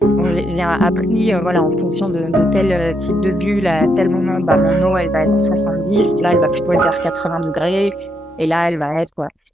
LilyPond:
<<
  \new Staff \with { instrumentName = "Felt piano" } { \time 3/4 \key des \major \tempo 4 = 79 << { r2. | r2. | r2. | <aes'' ees''' f'''>2. | } \\ { aes'2 bes'4 | ees''2. | des''2 aes'8 c''8 | des''2 r4 | } >> }
  \new Staff \with { instrumentName = "Felt piano" } { \time 3/4 \key des \major des,4 ges4 <ees' f'>4 | des,4 aes4 <c' f'>4 | des,4 aes4 <ees' f'>4~ | <ees' f'>2. | }
>>